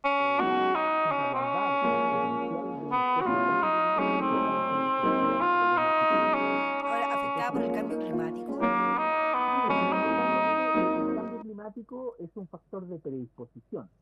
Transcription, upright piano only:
0.38 0.67 C#3 medium
0.38 0.67 F#3 medium
0.38 0.68 G#3 medium
0.38 0.68 B3 medium
0.38 0.69 D#4 medium
1.81 2.84 F#2 medium
1.81 2.84 F3 medium
1.81 2.85 G#3 medium
1.81 2.85 A#3 medium
1.81 2.86 C#4 medium
3.24 3.53 A2 medium
3.24 3.53 E3 medium
3.24 3.54 G3 medium
3.24 3.54 B3 medium
3.24 3.54 C#4 medium
3.96 4.31 F#3 medium
3.96 4.50 G#3 medium
3.96 4.31 A3 medium
3.96 4.32 C4 medium
3.96 4.33 D#4 medium
4.31 4.77 G#2 medium
4.31 4.77 F#3 medium
4.31 4.78 A3 soft
4.31 4.78 C4 soft
4.31 4.78 D#4 medium
5.02 5.31 G#2 medium
5.02 5.31 F#3 medium
5.02 5.32 A#3 medium
5.02 5.32 C4 medium
5.02 5.32 D#4 medium
6.10 6.55 C#3 medium
6.10 6.56 F#3 medium
6.10 6.56 G#3 medium
6.10 6.56 B3 medium
6.10 6.57 D#4 medium
7.53 7.81 F#2 medium
7.53 7.82 F3 medium
7.53 7.82 G#3 medium
7.53 7.83 A#3 medium
7.53 7.83 C#4 medium
7.89 8.11 A#3 medium
7.89 8.11 D#4 medium
8.12 8.47 A#3 medium
8.12 8.46 F4 medium
8.48 8.82 G#3 medium
8.48 8.61 C#4 medium
8.60 8.88 D#3 medium
8.60 8.89 F#3 medium
8.60 8.89 A#3 medium
8.60 8.90 C#4 medium
9.67 9.95 G#2 medium
9.67 9.96 F#3 medium
9.67 9.96 A3 medium
9.67 9.97 C4 medium
9.67 9.97 D#4 medium
10.02 10.48 G#2 medium
10.02 10.48 F#3 soft
10.02 10.49 A3 soft
10.02 10.49 C4 medium
10.02 10.50 D#4 medium
10.73 11.19 G#2 medium
10.73 11.20 F#3 medium
10.73 11.20 A#3 medium
10.73 11.20 C4 medium
10.73 11.21 D#4 medium

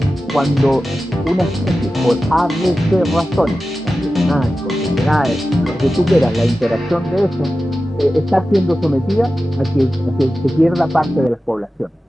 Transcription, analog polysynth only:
0.00 1.63 A#3 medium
0.00 1.64 C4 medium
0.00 1.64 F4 medium
0.00 1.64 A4 medium
1.67 2.19 A#3 medium
1.67 2.19 C4 medium
1.67 2.19 F4 medium
1.67 2.19 A4 medium
2.21 3.84 A3 medium
2.21 3.84 D4 medium
2.21 3.84 D#4 medium
2.21 3.85 G4 medium
3.87 4.39 A3 medium
3.87 4.39 D4 medium
3.87 4.39 D#4 medium
3.87 4.39 G4 medium
4.41 6.04 A3 medium
4.41 6.04 D4 medium
4.41 6.04 D#4 medium
4.41 6.05 G4 medium
6.62 10.99 A#3 medium
6.62 11.00 C4 medium
6.62 11.00 F4 medium
6.62 11.00 A4 medium
11.02 11.27 A3 medium
11.02 11.27 D4 medium
11.02 11.27 D#4 medium
11.02 11.27 G4 medium

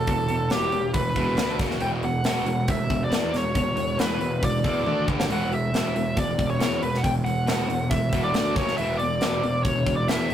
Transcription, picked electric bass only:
0.08 0.48 E1 medium
0.51 0.71 E1 medium
0.72 0.93 E1 medium
0.94 1.15 E1 medium
1.16 1.36 E1 medium
1.37 1.58 D2 medium
1.59 1.80 F#1 medium
1.81 2.22 E1 medium
2.23 2.44 E1 medium
2.45 2.66 E1 medium
2.68 2.89 E1 medium
2.90 3.10 E1 medium
3.11 3.32 E2 medium
3.33 3.54 E1 medium
3.55 3.96 E1 medium
3.99 4.19 E1 medium
4.20 4.41 E1 medium
4.42 4.63 E1 medium
4.65 4.85 E2 medium
4.86 5.06 D2 medium
5.08 5.28 G1 medium
5.30 5.71 E1 medium
5.72 5.93 E1 medium
5.95 6.15 E1 medium
6.17 6.37 E1 medium
6.39 6.59 E1 medium
6.59 6.80 E2 medium
6.82 7.02 E1 medium
7.05 7.45 E1 medium
7.47 7.68 E1 medium
7.68 7.89 E1 medium
7.91 8.11 E1 medium
8.13 8.33 E1 medium
8.33 8.54 D2 medium
8.56 8.76 F#1 medium
8.78 9.18 E1 medium
9.21 9.41 E1 medium
9.43 9.63 E1 medium
9.65 9.85 E1 medium
9.86 10.06 E1 medium
10.09 10.29 E2 medium
10.30 10.33 E1 medium

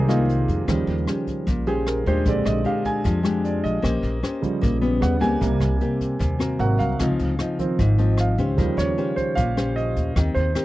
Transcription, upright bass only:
0.00 0.44 C2 loud
0.48 0.66 F2 medium
0.68 0.86 D#2 medium
0.87 1.06 D#2 medium
1.47 2.02 A#1 loud
2.06 2.24 D#2 medium
2.26 2.44 A#1 medium
2.46 2.64 A#1 medium
3.05 3.60 F2 loud
3.64 3.82 A#1 medium
3.84 4.02 A#1 medium
4.03 4.22 A#1 loud
4.63 5.00 A#1 loud
5.02 5.20 D#2 medium
5.22 5.40 C#2 medium
5.42 5.60 C2 medium
5.60 5.79 C2 medium
6.21 6.58 D#2 loud
6.59 6.78 G#1 loud
6.80 6.98 C2 medium
7.00 7.18 C#2 medium
7.19 7.38 C#2 medium
7.79 8.34 G#1 medium
8.38 8.57 C#2 medium
8.58 8.77 D#2 medium
8.77 8.96 D#2 medium
9.37 9.92 A#1 medium
9.96 10.15 D#2 medium
10.16 10.35 D#2 loud
10.35 10.54 D#2 medium

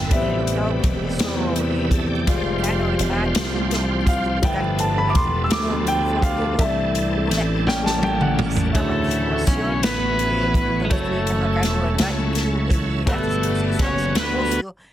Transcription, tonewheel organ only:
0.00 0.12 F3 medium
0.00 0.12 B3 medium
0.00 0.12 E4 medium
0.00 0.12 A4 medium
0.13 2.25 A3 medium
0.13 0.19 B3 soft
0.13 2.24 G4 soft
0.13 1.54 B4 medium
0.21 2.28 C3 medium
1.57 1.91 B4 medium
1.57 1.90 E5 medium
1.91 2.08 E5 medium
1.91 2.08 A5 medium
2.10 2.44 D5 soft
2.10 2.44 G5 medium
2.27 4.39 F3 medium
2.27 4.39 F4 medium
2.27 4.39 G4 medium
2.27 4.39 C5 medium
4.44 6.56 F3 medium
4.44 6.56 B3 medium
4.44 6.55 D4 medium
4.44 6.55 A4 medium
6.59 7.67 E3 medium
6.59 7.67 C4 medium
6.59 7.67 D4 medium
6.59 7.65 A4 medium
7.66 8.75 G3 medium
7.66 8.75 A#3 medium
7.66 8.74 C#4 medium
7.66 8.75 A4 medium
8.74 10.87 E3 medium
8.74 10.87 C#4 medium
8.74 10.87 E4 soft
8.74 10.87 F#4 medium
10.91 13.03 F#3 medium
10.91 13.03 C#4 soft
10.91 13.03 E4 soft
10.91 13.03 A4 medium
13.08 14.62 G3 medium
13.08 14.62 B3 medium
13.08 14.62 F#4 soft
13.08 14.62 A4 medium

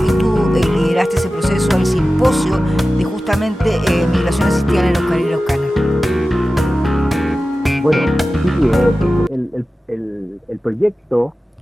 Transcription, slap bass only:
0.09 0.30 G#1 loud
0.36 0.57 G#1 medium
0.62 0.84 F#1 medium
1.44 1.71 G#1 medium
1.71 1.92 B1 loud
1.98 2.19 F#1 loud
2.25 2.46 G#1 loud
2.52 2.79 G#1 medium
2.79 3.00 B1 medium
3.60 3.81 G#1 medium
3.87 4.08 B1 medium
4.14 4.35 B1 medium
4.41 4.62 C#2 loud
4.68 4.89 C#2 medium
4.95 5.16 B1 medium
5.76 5.97 C#2 medium
6.03 6.25 D#2 medium
6.30 6.52 B1 medium
6.57 6.79 C#2 loud
6.84 7.06 C#2 medium
7.11 7.33 D#2 medium
7.65 7.77 C#3 medium
7.92 8.04 C#3 loud
8.07 8.17 C#2 medium
8.34 8.44 D#2 medium
8.47 8.58 C#2 loud
8.61 8.73 F#1 medium
8.73 8.95 G#1 loud
9.01 9.22 G#1 medium

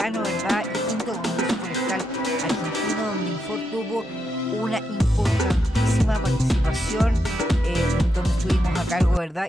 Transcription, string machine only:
0.00 0.99 F3 medium
0.00 2.72 C4 medium
0.00 0.98 E5 medium
1.00 1.99 G5 medium
1.00 2.73 B5 medium
2.00 3.98 E5 medium
2.75 3.99 D4 medium
2.75 3.99 G4 medium
4.00 4.99 C4 medium
4.00 4.99 F4 medium
4.00 4.99 E5 medium
5.00 6.74 C4 medium
5.00 6.74 B4 medium
5.00 5.99 G5 medium
6.00 8.97 E5 medium
6.75 7.99 D4 medium
6.75 7.99 G4 medium
8.01 8.99 F3 medium
8.01 9.17 C4 medium
9.01 9.17 B4 medium
9.01 9.17 G5 medium

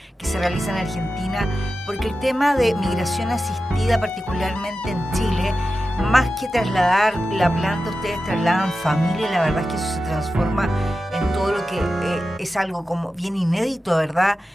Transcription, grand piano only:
0.23 0.48 D2 soft
0.23 0.48 D3 soft
0.23 0.48 F#3 soft
0.23 0.48 A3 soft
0.23 0.48 E4 soft
0.51 1.36 A1 soft
0.51 1.36 A2 soft
0.51 1.35 D3 soft
0.51 1.36 F#3 soft
0.51 1.36 A3 soft
0.55 1.37 E4 soft
1.40 1.65 G1 medium
1.40 1.65 G2 soft
1.40 1.65 D3 soft
1.40 1.65 G3 soft
1.40 1.65 B3 soft
1.40 1.65 F#4 soft
1.99 2.23 D2 soft
1.99 2.23 D3 soft
1.99 2.23 G3 soft
1.99 2.23 B3 soft
1.99 2.23 F#4 soft
2.56 2.80 F2 soft
2.56 2.80 C#3 soft
2.56 2.80 F3 soft
2.56 2.80 G#3 soft
2.56 2.80 F4 soft
2.83 3.66 F2 medium
2.83 3.65 C#3 soft
2.83 3.66 F3 medium
2.83 3.67 G#3 soft
2.83 3.67 F4 soft
3.70 3.95 F#2 medium
3.70 3.94 C#3 soft
3.70 3.94 F#3 medium
3.70 3.95 A3 soft
3.70 3.95 F#4 medium
4.27 4.52 C#2 soft
4.27 4.51 C#3 soft
4.27 4.51 F#3 soft
4.27 4.51 A3 soft
4.27 4.52 F#4 soft
4.84 5.09 B1 soft
4.84 5.08 B2 soft
4.84 5.09 D3 soft
4.84 5.08 F#3 soft
4.84 5.09 B3 soft
4.84 5.09 F#4 soft
5.11 5.95 F#1 medium
5.11 5.95 F#2 medium
5.11 5.94 D3 medium
5.11 5.94 F#3 soft
5.11 5.95 B3 soft
5.11 5.96 F#4 medium
5.98 6.23 B1 medium
5.98 6.23 B2 medium
5.98 6.23 D3 soft
5.98 6.23 G#3 soft
5.98 6.23 B3 soft
5.98 6.23 E4 medium
6.55 6.80 B1 soft
6.55 6.80 B2 soft
6.55 6.80 D3 soft
6.55 6.80 G#3 soft
6.55 6.80 B3 soft
6.55 6.81 E4 soft
7.14 7.39 A1 soft
7.14 7.39 A2 soft
7.14 7.39 C#3 soft
7.14 7.39 E3 soft
7.14 7.39 A3 soft
7.14 7.39 E4 soft
7.40 8.26 E1 medium
7.40 8.26 E2 medium
7.40 8.25 C#3 medium
7.40 8.25 E3 soft
7.40 8.26 A3 soft
7.44 8.27 E4 medium
8.30 8.55 A1 medium
8.30 8.55 A2 medium
8.30 8.55 C#3 soft
8.30 8.55 E3 soft
8.30 8.55 A3 soft
8.30 8.55 E4 medium
8.88 9.14 E1 soft
8.88 9.14 E2 soft
8.88 9.14 C#3 soft
8.88 9.14 E3 soft
8.88 9.14 A3 soft
8.88 9.14 E4 soft
9.45 10.30 D2 medium
9.45 9.47 D3 medium
9.45 10.30 D3 medium
9.45 10.30 F#3 soft
9.45 10.31 A3 soft
9.45 10.31 E4 medium
10.34 10.59 A1 medium
10.34 10.60 A2 medium
10.34 10.59 D3 medium
10.34 10.59 F#3 medium
10.34 10.59 A3 medium
10.34 10.59 E4 medium
10.63 10.88 G1 medium
10.63 10.88 G2 medium
10.63 10.88 D3 medium
10.63 10.88 G3 soft
10.63 10.88 B3 medium
10.63 10.88 F#4 medium
11.21 11.46 D2 medium
11.21 11.46 D3 medium
11.21 11.46 G3 medium
11.21 11.46 B3 medium
11.21 11.46 F#4 medium
11.77 12.39 F2 medium
11.77 12.39 C#3 medium
11.77 12.39 F3 medium
11.77 12.39 G#3 soft
11.81 12.39 F4 medium

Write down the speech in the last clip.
que se realiza en Argentina, porque el tema de migración asistida, particularmente en Chile, más que trasladar la planta, ustedes trasladan familia y la verdad es que eso se transforma en todo lo que eh, es algo como bien inédito, ¿verdad?